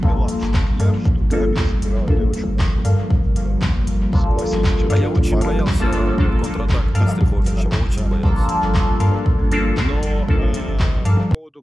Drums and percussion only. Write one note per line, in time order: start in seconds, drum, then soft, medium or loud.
0.03 kick loud
0.28 closed hi-hat medium
0.42 clap soft
0.54 kick loud
0.54 clap medium
0.80 closed hi-hat medium
1.05 kick loud
1.31 closed hi-hat medium
1.57 kick loud
1.57 clap medium
1.82 closed hi-hat medium
2.08 kick loud
2.33 closed hi-hat medium
2.59 kick loud
2.59 clap medium
2.85 closed hi-hat medium
3.10 kick loud
3.36 closed hi-hat medium
3.62 kick loud
3.62 clap medium
3.87 closed hi-hat medium
4.13 kick loud
4.39 closed hi-hat medium
4.52 clap soft
4.64 kick loud
4.64 clap medium
4.90 closed hi-hat medium
5.16 kick loud
5.41 closed hi-hat medium
5.67 kick loud
5.67 clap medium
5.93 closed hi-hat medium
6.18 kick loud
6.44 closed hi-hat medium
6.69 kick loud
6.69 clap medium
6.95 closed hi-hat medium
7.21 kick loud
7.46 closed hi-hat medium
7.72 kick loud
7.72 clap medium
7.98 closed hi-hat medium
8.23 kick loud
8.49 closed hi-hat medium
8.62 clap soft
8.75 kick loud
8.75 clap medium
9.00 closed hi-hat medium
9.26 kick loud
9.51 closed hi-hat medium
9.77 kick loud
9.77 clap medium
10.03 closed hi-hat medium
10.28 kick loud
10.54 closed hi-hat medium
10.80 kick loud
10.80 clap medium
11.05 closed hi-hat medium
11.31 kick loud